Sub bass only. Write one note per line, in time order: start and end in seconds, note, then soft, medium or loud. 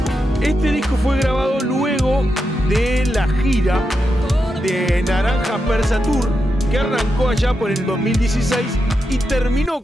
0.07 0.72 G#1 loud
0.84 1.17 B1 loud
1.22 1.40 G#1 medium
1.99 2.32 G#1 medium
2.58 2.77 F#1 loud
2.76 3.09 G#1 medium
3.14 3.80 G1 loud
3.91 4.24 A#1 medium
4.30 4.48 G1 medium
5.07 5.40 G1 medium
5.66 5.81 F1 medium
5.84 6.82 F#1 loud
6.99 7.32 F#1 medium
7.38 7.55 A1 medium
8.15 8.48 F#1 medium
8.74 8.89 F#1 medium
8.91 9.24 F1 medium
9.30 9.66 E1 loud